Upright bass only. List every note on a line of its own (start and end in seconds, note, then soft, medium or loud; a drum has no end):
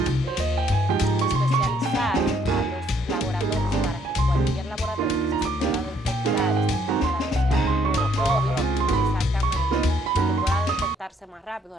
0.06 0.24 C2 loud
0.25 muted upright bass stroke soft
0.38 0.68 D#2 medium
0.69 0.99 G2 medium
1.01 1.31 G#2 loud
1.31 1.62 C3 medium
1.62 1.93 A#2 loud
1.94 2.05 G#2 medium
2.05 2.15 F2 medium
2.15 2.25 D#2 medium
2.26 2.56 G2 loud
2.57 2.88 F2 medium
2.89 3.07 A#1 medium
3.09 muted upright bass stroke soft
3.21 3.51 G#1 medium
3.52 3.83 G1 medium
3.85 4.03 A#1 medium
4.03 muted upright bass stroke soft
4.16 4.46 C2 medium
4.47 4.78 D2 medium
4.78 5.09 F2 loud
5.09 5.40 D#2 medium
5.41 5.72 D2 medium
5.73 5.84 D#2 medium
5.84 5.94 D2 medium
5.94 6.04 A#1 medium
6.05 6.35 A#2 medium
6.37 6.67 G#2 medium
6.68 6.99 F#2 medium
7.01 7.31 D#2 medium
7.32 7.62 C2 medium
7.63 7.94 C#2 medium
7.94 8.24 G#1 medium
8.25 8.56 C2 medium
8.57 8.88 C#2 loud
8.88 9.19 G#1 medium
9.20 9.51 B1 medium
9.53 9.83 C#2 medium
9.83 10.02 D#2 loud
10.03 muted upright bass stroke soft
10.15 10.46 F#2 medium
10.47 10.77 F2 loud
10.78 10.95 D#2 medium